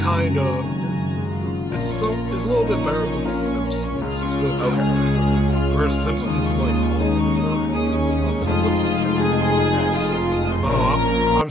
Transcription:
Already playing: F#1 F#2 C#3 G#3 D#4 F#4 G#4 C#5 G#5 A#5
0.08 C3 C#4 A#4
0.36 C#3
0.49 G#4
0.64 D#3
0.89 C#3 A#4
1.17 G#3
1.30 F#3 F4
1.44 C#3
1.70 A#1 A#2 A#3 C#4 A#4 A#5
1.89 C#4 C#5 C#6
1.98 F3
2.09 A#3 A#4 A#5
2.24 A#3
2.28 C#4 C#5 C#6
2.49 A#3 C#4 D#4 F4 A#4 A#5
2.67 C#4 C#5 C#6
2.74 C#5
2.86 A#3 A#4 A#5
3.00 F4
3.06 C#4 C#5 C#6
3.25 A#3 C#4 F4 A#4 C#5 A#5
3.45 C#4 C#5 C#6
3.52 F4
3.65 A#3 A#4 A#5
3.77 A#3
3.83 C#4 C#5 C#6
4.01 C#2 C#3 G#3 F4 G#4 F6
4.22 C#4 F4 C#6
4.28 C#4
4.40 F4 G#4 F6
4.52 G#3
4.58 C#4 F4 C#6
4.77 C#4 F4 G#4 F6
4.96 C#4 F4 C#6
5.03 C#5
5.15 F4 G#4 F6
5.27 F4
5.33 C#4 F4 C#6
5.52 F4 G#4 C#5 F6
5.70 C#4 F4 C#6
5.77 F4
5.89 F4 G#4 F6
6.03 G#3
6.07 C#4 F4 C#6
6.26 D#2 D#3 C#4 D#4 G#4 D#6
6.45 C#4 D#4 C#6
6.52 D#4
6.63 D#4 G#4 D#6
6.76 G#3
6.82 C#4 D#4 C#6
6.99 C#4 D#4 G#4 D#6
7.17 C#4 D#4 C#6
7.25 C#5
7.35 D#4 G#4 D#6
7.49 C#4 G#4
7.53 D#4 C#6
7.72 C#4 D#4 G#4 C#5 D#6
7.90 C#4 D#4 C#6
7.98 G#4
8.08 D#4 G#4 D#6
8.23 G#3
8.28 C#4 D#4 C#6
8.45 F1 F2 F3 G#3 D#4 F4 G#4 D#6
8.65 D#4 F4 C6
8.72 G#3
8.83 F4 G#4 D#6
8.96 F4
9.02 D#4 F4 C6
9.20 D#4 F4 G#4 D#5 D#6
9.38 D#4 F4 C6
9.45 G#4
9.57 F4 G#4 D#6
9.70 D#5
9.75 D#4 F4 C6
9.93 F4 G#4 D#6
10.12 D#4 F4 C6
10.20 D#5
10.31 F4 G#4 D#6
10.44 F4
10.49 D#4 F4 C6
10.67 A#1 A#2 F3 C#4 A#4 A#5
10.89 A#3
10.95 F3
11.07 C#4
11.21 A#3
11.25 F4

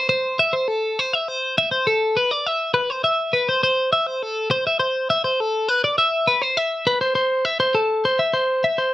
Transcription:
0.09 C5
0.39 E5
0.53 C5
0.68 A4
0.99 C5
1.13 E5
1.28 C5
1.58 E5
1.71 C5
1.87 A4
2.17 B4
2.31 D5
2.47 E5
2.74 B4
2.90 C5
3.04 E5
3.33 B4
3.49 C5
3.63 C5
3.93 E5
4.07 C5
4.23 A4
4.51 C5
4.67 E5
4.80 C5
5.10 E5
5.24 C5
5.40 A4
5.69 B4
5.84 D5
5.98 E5
6.28 B4
6.42 C5
6.57 E5
6.87 B4
7.01 C5
7.15 C5
7.45 E5
7.60 C5
7.75 A4
8.05 C5
8.19 E5
8.34 C5
8.64 E5
8.78 C5

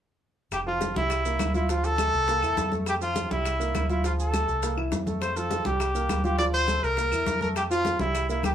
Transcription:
0.51 F1 G4, high bongo, high conga, claves, maracas
0.66 F3 F4, high conga
0.81 high bongo, high conga, maracas
0.96 C2 G3 E4 G4, high conga, maracas
1.10 high bongo, high conga, claves, maracas
1.25 A#3 A#4, high conga, maracas
1.39 D2, high bongo, low bongo, high conga, claves, maracas
1.54 E4 F4 F5, high conga, maracas
1.69 F3 F4, high bongo, maracas
1.84 A4, high bongo, high conga, maracas
1.98 A3 A4, high bongo, high conga, claves, maracas
2.13 C2, high bongo, maracas
2.28 A#3 A#4, high bongo, high conga, maracas
2.42 E2 E3 E4, high conga, claves, maracas
2.57 F2, high bongo, low bongo, high conga, maracas
2.71 A3 A4, high bongo, high conga, maracas
2.86 G4, high bongo, high conga, claves, maracas
3.01 F3 F4, high conga, maracas
3.16 high bongo, high conga, maracas
3.30 C2 G3 E4 G4, high conga, maracas
3.45 high bongo, high conga, claves, maracas
3.60 A#3 A#4, high conga, maracas
3.75 D2, high bongo, low bongo, high conga, claves, maracas
3.90 E4 F4 F5, high conga, maracas
4.04 F3 F4, high bongo, high conga, maracas
4.19 A4, high bongo, high conga, maracas
4.33 A3 A4, high bongo, high conga, claves, maracas
4.48 C2, high bongo, maracas
4.63 A#3 A#4, high bongo, high conga, maracas
4.77 E3 E4, high conga, claves
4.92 F2, high bongo, low bongo, high conga, maracas
5.06 A3 A4, high bongo, high conga, maracas
5.21 C5, high bongo, high conga, claves, maracas
5.36 F3 F4 A4, high conga, maracas
5.51 high bongo, high conga, maracas
5.65 C2 G3 G4, high conga, maracas
5.80 high bongo, high conga, claves, maracas
5.95 A#3 A#4, high conga, maracas
6.09 D2, high bongo, low bongo, high conga, claves, maracas
6.24 F4 G4 F5, high conga, maracas
6.38 F3 F4 D5, high bongo, high conga, maracas
6.53 C5, high bongo, high conga
6.68 A3 A4, high bongo, high conga, claves, maracas
6.83 C2 A#4, high bongo, maracas
6.97 A#3 A#4, high bongo, high conga, maracas
7.12 E2 E3 E4, high conga, claves, maracas
7.26 F2, high bongo, low bongo, high conga, maracas
7.41 A3 A4 A#4, high bongo, high conga, maracas
7.56 G4, high bongo, high conga, claves, maracas
7.71 F3 F4, high conga, maracas
7.85 high bongo, high conga, maracas
7.99 C2 G3 E4 G4, high conga, maracas
8.14 high bongo, high conga, claves, maracas
8.29 A#3 E4 A#4, high conga, maracas
8.43 D2 G4, high bongo, low bongo, high conga, claves, maracas

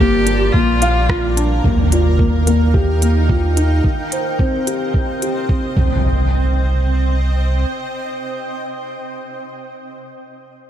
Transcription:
Already playing: G1 G4 A#4 D5
0.00 A#3
0.26 G4, closed hi-hat
0.52 A#1 A#3 F4, kick
0.69 F5
0.82 F5, closed hi-hat
1.09 F4, kick, cross-stick
1.36 D4, closed hi-hat
1.63 D#2 A#3 D#4, kick, impact
1.79 G5
1.92 F4, closed hi-hat
2.19 A#3, kick
2.47 A#3, closed hi-hat
2.74 G4, kick
3.02 A#3, closed hi-hat
3.29 F4, kick
3.56 D#4, closed hi-hat
3.84 C4, kick
3.92 D#5
4.11 C5, closed hi-hat
4.39 C4, kick
4.67 G4, closed hi-hat
4.94 C4, kick
5.22 G4, closed hi-hat
5.49 C4, kick
5.77 C2 C4, kick, impact
5.86 C5
6.21 D#5
6.29 G5

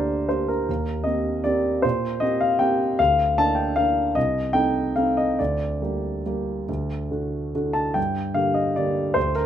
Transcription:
Already playing: D2 A#3 D4 G4 A#4 D5
0.29 A#3 D4 G4 C5
0.48 A#4
0.69 D#2
1.04 A#3 C4 G4 D#5
1.44 A#3 C4 G4 D5
1.82 A#2 C5
2.20 A#3 C4 G4 D#5
2.41 F5
2.59 A#3 C4 G4 G5
2.99 D2 F5
3.38 A#3 D4 A5
3.55 G5
3.76 A#3 D4 F5
4.15 C2 D#5
4.53 A3 C4 D#4 G5
4.96 A3 C4 D#4 F5
5.17 D#5
5.39 D2 D5
5.82 G3 A#3 G4
6.26 G3 A#3 G4
6.69 D2
7.11 D3 A3 F#4
7.55 D3 A3 F#4
7.73 A5
7.94 G2 G5
8.34 D3 A#3 G4 F5
8.54 D#5
8.76 D3 A#3 G4 D5
9.14 D2 C5
9.35 A#4

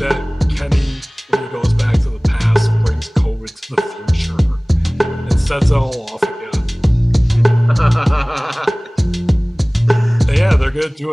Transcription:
Already playing: F1
0.10 cross-stick, open hi-hat, shaker
0.41 D#2, kick, shaker
0.56 C2, open hi-hat, shaker
0.72 D2, kick, open hi-hat, crash, shaker
1.03 shaker
1.18 open hi-hat, shaker
1.33 cross-stick, open hi-hat, shaker
1.63 A1, kick, shaker
1.79 open hi-hat, shaker
1.94 D2, kick, open hi-hat, shaker
2.25 kick, shaker
2.40 A1, open hi-hat, shaker
2.56 cross-stick, open hi-hat, shaker
2.86 D2, shaker
3.02 open hi-hat, shaker
3.17 kick, open hi-hat, shaker
3.48 shaker
3.63 open hi-hat, shaker
3.78 cross-stick, open hi-hat, shaker
4.08 E2, kick, shaker
4.24 open hi-hat, shaker
4.39 kick, open hi-hat, shaker
4.70 E2, kick, shaker
4.85 E1, open hi-hat, shaker
5.00 cross-stick, open hi-hat, shaker
5.31 E1, kick, shaker
5.46 open hi-hat, shaker
5.62 A#1, kick, open hi-hat, shaker
5.92 shaker
6.08 open hi-hat, shaker
6.23 cross-stick, open hi-hat, shaker
6.53 F1, kick, shaker
6.69 open hi-hat, shaker
6.84 A#1, kick, open hi-hat, shaker
7.15 kick, shaker
7.30 A#2, open hi-hat, shaker
7.45 cross-stick, open hi-hat, shaker
7.76 A#1, shaker
7.91 open hi-hat, shaker
8.06 kick, open hi-hat, shaker
8.37 shaker
8.52 open hi-hat, shaker
8.67 cross-stick, open hi-hat, shaker
8.98 F2, kick, shaker
9.14 open hi-hat, shaker
9.29 kick, open hi-hat, shaker
9.59 C2, kick, shaker
9.75 A#2, open hi-hat, shaker
9.90 cross-stick, open hi-hat, shaker
10.21 kick, shaker
10.36 G#2, open hi-hat, shaker
10.51 D2, kick, open hi-hat, shaker
10.82 shaker

